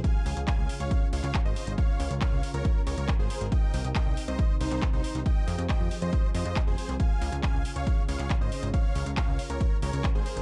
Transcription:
Already playing: G#4
0.04 C#3 C#4 F4 F5 G#5, kick, closed hi-hat
0.26 C#2, open hi-hat
0.37 C#2, closed hi-hat
0.48 F5 G#5, kick, clap, closed hi-hat
0.58 C#2
0.69 open hi-hat
0.80 C#2 C#5 F5, closed hi-hat
0.91 kick, closed hi-hat
1.13 C#2 C#5 F5, open hi-hat
1.24 C#2, clap, closed hi-hat
1.35 kick, clap, closed hi-hat
1.45 G#1 C5 D#5
1.56 open hi-hat
1.67 G#1, closed hi-hat
1.78 C#3 A#4 C#5 F5, kick, closed hi-hat
2.00 C#2, open hi-hat
2.11 C#2, closed hi-hat
2.21 C#5 F5, kick, clap, closed hi-hat
2.32 C#2
2.43 open hi-hat
2.54 C#2 A#4 C#5, closed hi-hat
2.65 kick, closed hi-hat
2.87 C#2 A#4 C#5, open hi-hat
2.98 C#2, closed hi-hat
3.08 kick, clap, closed hi-hat
3.19 G#1 G#4 C5
3.30 open hi-hat
3.41 G#1, closed hi-hat
3.52 C3 C4 D#4 D#5 G5, kick, closed hi-hat
3.74 C2, open hi-hat
3.85 C2, closed hi-hat
3.95 D#5 G5, kick, clap, closed hi-hat
4.06 C2
4.17 open hi-hat
4.28 C2 C5 D#5, closed hi-hat
4.39 kick, closed hi-hat
4.61 C2 D#4 C5, open hi-hat
4.71 C2, clap, closed hi-hat
4.82 kick, clap, closed hi-hat
4.93 C2 D#4 C5
5.04 open hi-hat
5.15 C2, closed hi-hat
5.26 F3 G4 G#4 D#5 G5, kick, closed hi-hat
5.48 F2, open hi-hat
5.59 F2, closed hi-hat
5.69 D#5 G5, kick, clap, closed hi-hat
5.80 F2
5.91 open hi-hat
6.02 F2 C5 D#5, closed hi-hat
6.13 kick, closed hi-hat
6.35 F2 C5 D#5, open hi-hat
6.45 F2, closed hi-hat
6.56 kick, clap, closed hi-hat
6.67 F1 G#4 C5
6.78 open hi-hat
6.89 C2, closed hi-hat
7.00 C#3 C#4 F4 F5 G#5, kick, closed hi-hat
7.22 C#2, open hi-hat
7.32 C#2, closed hi-hat
7.43 F5 G#5, kick, clap, closed hi-hat
7.54 C#2
7.65 open hi-hat
7.76 C#2 C#5 F5, closed hi-hat
7.87 kick, closed hi-hat
8.08 C#2 C#5 F5, open hi-hat
8.19 C#2, clap, closed hi-hat
8.30 kick, clap, closed hi-hat
8.41 G#1 C5 D#5
8.52 open hi-hat
8.63 G#1, closed hi-hat
8.74 A#4 C#5 F5, kick, closed hi-hat
8.95 C#2, open hi-hat
9.06 C#2, closed hi-hat
9.17 C#5 F5, kick, clap, closed hi-hat
9.28 C#2
9.39 open hi-hat
9.50 C#2 A#4 C#5, closed hi-hat
9.61 kick, closed hi-hat
9.82 C#2 A#4 C#5, open hi-hat
9.93 C#2, closed hi-hat
10.04 kick, clap, closed hi-hat
10.15 G#1 G#4 C5
10.26 open hi-hat
10.37 G#1, closed hi-hat

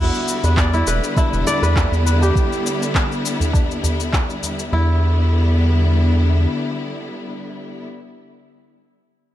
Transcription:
Already playing: E2 D3 G3 B3 E4 F#4 D5
0.00 E4
0.14 cabasa
0.28 cabasa
0.44 E2 B4, tabla na, tabla tin, cabasa
0.57 D5, kick, clap, cabasa
0.74 E4, cabasa
0.87 E1 B4, cabasa
1.04 cabasa
1.17 E4, kick, tabla na, cabasa
1.33 E1, tabla ge, cabasa
1.47 D5, tabla na, cabasa
1.62 E2 B4, cabasa
1.76 kick, clap, tabla na, cabasa
1.92 E2, cabasa
2.06 B4, cabasa
2.21 G4, tabla na, tabla ge, cabasa
2.36 kick, cabasa
2.52 cabasa
2.66 cabasa
2.81 tabla na, tabla tin, cabasa
2.95 kick, clap, cabasa
3.12 cabasa
3.26 cabasa
3.40 tabla ge, cabasa
3.53 kick, tabla na, cabasa
3.71 cabasa
3.83 tabla na, tabla tin, tabla ge, cabasa
4.00 cabasa
4.13 kick, clap, cabasa
4.29 tabla tin, cabasa
4.42 tabla na, tabla ge, cabasa
4.59 cabasa
4.72 E2 D3 G3 B3 E4

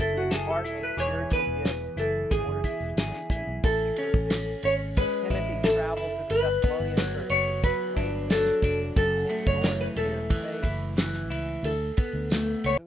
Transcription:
Already playing: F#1 F#3 C#4 E4 A4
0.01 A4
0.17 F#4
0.31 G#4 A4, snare, closed hi-hat
0.50 A4
0.64 D#1 E4, closed hi-hat
0.83 B4
0.97 E1 E3 G#4 C#5, closed hi-hat
1.30 B3 B4, kick, closed hi-hat
1.47 E1
1.65 snare, closed hi-hat
1.96 F#1 E4 A4, closed hi-hat
2.31 G#1 G#4, kick, closed hi-hat
2.47 F#1
2.64 E4, kick, closed hi-hat
2.80 E1
2.97 G#1 G#4, snare, closed hi-hat
3.14 snare
3.30 A1 E4, kick, closed hi-hat
3.47 B1
3.64 A1 A4, kick, ride
3.96 C#4, ride
4.14 A1, kick
4.30 snare, ride, tambourine
4.63 G#1 C#4 C#5, ride
4.97 G#3 B4, kick, ride
5.13 ride
5.30 A1 E4, kick, ride
5.63 A4, snare, ride, tambourine
5.97 F#1 E4, ride
6.30 G1 B4, ride
6.62 B3, kick, ride
6.80 G1
6.97 F#3, snare, ride, tambourine
7.29 F#1 B3 C#5, ride
7.63 F#3 B4, kick, ride
7.96 G1 D4, kick, ride
8.30 F#3 A4, snare, ride, tambourine
8.46 snare
8.62 F1 D4, kick, ride
8.96 F#1 F#2 A4, kick, ride
9.29 A3, ride
9.47 F#1 C#5, kick
9.62 E3, snare, ride, tambourine
9.81 B4
9.96 E1 A3 A4, ride
10.30 E3, kick, ride
10.63 F#1 E4, kick, ride
10.97 E3, snare, ride, tambourine
11.14 snare
11.30 C#2 E4, ride
11.63 D2 A4, ride
11.97 B3, kick, ride
12.13 D2
12.30 A3, snare, ride, tambourine
12.64 C#2 B3 C#5, ride

